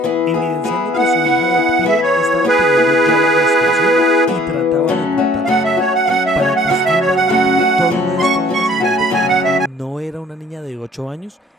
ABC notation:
X:1
M:4/4
L:1/16
Q:1/4=99
K:E
V:1 name="Accordion"
z6 [=f^f]6 e c3 | [GB]12 z4 | z4 [=f^f] e c f [=f^f] e c f [=f^f] e c f | [=f^f]4 z2 [=c'^c'] z c' b g b g f e g |]
V:2 name="Steel-string acoustic guitar"
[E,B,EG]2 [B,EG]2 [E,B,EG]2 [B,EG]2 [E,B,EG]2 [B,EG]2 [E,B,EG]4 | [E,B,EG]2 [B,EG]2 [E,B,EG]2 [B,EG]2 [E,B,EG]2 [B,EG]2 [E,B,EG]4 | [F,,C,F,A,CF]2 [F,A,CF]2 [F,,C,F,A,CF]2 [F,A,CF]2 [F,A,CF]2 [F,A,CF]2 [F,,C,F,A,CF]4 | [F,,C,F,A,CF]2 [F,A,CF]2 [F,,C,F,A,CF]2 [F,A,CF]2 [F,A,CF]2 [F,A,CF]2 [F,,C,F,A,CF]4 |]